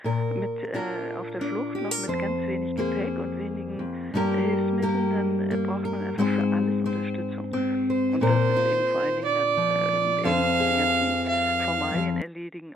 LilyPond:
<<
  \new Staff \with { instrumentName = "Fiddle" } { \time 6/8 \key bes \mixolydian \tempo 4. = 59 r2. | r2. | r2. | r2. |
c''4. d''4. | f''4. f''4 r8 | }
  \new Staff \with { instrumentName = "Steel-string acoustic guitar" } { \time 6/8 \key bes \mixolydian << { bes'4 <d' f' bes'>4 d'8 g'16 bes'16 | c''4 <bes aes' c''>2 | <g bes g' bes'>4 <bes g' bes'>4 bes8 bes'8 | <aes c' c''>4 <c' c''>4 c'8 c''8 |
bes'8 f'2~ f'8 | c''8 aes'2~ aes'8 | } \\ { bes,2. | f,2~ f,8 f,8 | g,2. | aes,2. |
bes,2 f4 | f,2~ f,8 f,8 | } >> }
>>